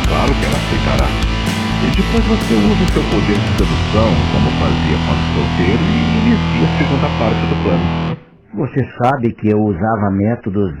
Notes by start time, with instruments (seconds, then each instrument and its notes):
0.03 fingered electric bass A1, distorted electric guitar A2 E3 A3, kick, open hi-hat
0.28 fingered electric bass A1, kick
0.41 snare
0.52 fingered electric bass A1, snare, open hi-hat
0.75 fingered electric bass G1
0.99 fingered electric bass A1, kick, open hi-hat
1.21 fingered electric bass A1, distorted electric guitar A2 E3 A3, kick
1.44 fingered electric bass G2, distorted electric guitar A2 E3 A3, snare, open hi-hat
1.70 fingered electric bass A1
1.91 fingered electric bass A1, distorted electric guitar A2 E3 A3, kick, open hi-hat
2.17 fingered electric bass A1, kick
2.41 fingered electric bass A1, snare, open hi-hat
2.65 fingered electric bass G1
2.88 fingered electric bass A1, kick, snare
3.11 fingered electric bass A1, distorted electric guitar A2 E3 A3, high tom
3.35 fingered electric bass G2, distorted electric guitar A2 E3 A3, mid tom
3.47 mid tom
3.57 fingered electric bass E1, distorted electric guitar E2 B2, kick, crash
3.61 distorted electric guitar E3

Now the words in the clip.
claro que ela aceitará. E depois você usa o seu poder de sedução, como fazia quando solteiro, e inicia a segunda parte do plano. Você sabe que eu usava métodos